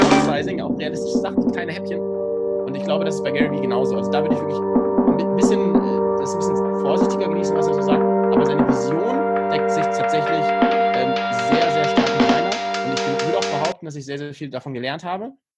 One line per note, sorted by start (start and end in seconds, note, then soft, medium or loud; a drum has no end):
0.00 0.29 D2 loud
0.00 0.30 G3 medium
0.00 0.29 G4 medium
0.00 0.29 A#4 medium
0.00 0.30 D5 medium
0.00 snare loud
0.00 closed hi-hat soft
0.00 ride medium
0.11 0.17 G4 loud
0.11 snare loud
0.11 closed hi-hat medium
0.11 ride medium
0.24 closed hi-hat soft
0.34 13.72 G2 medium
0.34 13.72 G3 medium
0.34 13.72 A#4 medium
0.34 7.54 D5 medium
0.34 ride medium
0.34 impact medium
0.56 ride medium
0.69 snare soft
0.79 ride medium
1.02 ride medium
1.15 snare soft
1.24 ride medium
1.37 snare soft
1.46 snare soft
1.46 ride medium
1.69 ride medium
1.92 ride medium
2.14 ride medium
2.37 ride medium
2.59 ride medium
2.82 ride medium
3.04 open hi-hat medium
3.27 ride medium
3.40 snare soft
3.49 ride medium
3.72 ride medium
3.94 ride medium
4.17 ride medium
4.30 snare soft
4.40 ride medium
4.62 ride medium
4.75 snare soft
4.85 ride medium
4.98 snare soft
5.07 snare medium
5.07 ride medium
5.30 ride medium
5.43 snare medium
5.43 ride medium
5.65 ride medium
5.75 snare medium
5.75 ride medium
5.97 ride medium
6.20 ride medium
6.42 ride medium
6.65 open hi-hat medium
6.88 ride medium
7.01 snare soft
7.10 ride medium
7.33 ride medium
7.55 13.72 F5 medium
7.55 ride medium
7.78 ride medium
7.91 snare soft
8.01 ride medium
8.23 ride medium
8.37 snare soft
8.46 ride medium
8.59 snare soft
8.69 snare soft
8.69 ride medium
8.91 ride medium
9.14 ride medium
9.36 ride medium
9.59 ride medium
9.81 ride medium
10.04 ride medium
10.26 open hi-hat medium
10.49 ride medium
10.62 snare soft
10.71 ride medium
10.94 ride medium
11.16 ride medium
11.39 ride medium
11.52 snare soft
11.62 ride medium
11.84 ride medium
11.97 snare soft
12.06 ride medium
12.20 snare soft
12.29 snare soft
12.29 ride medium
12.52 ride medium
12.74 ride medium
12.97 ride medium
13.19 ride medium
13.42 ride medium
13.65 ride medium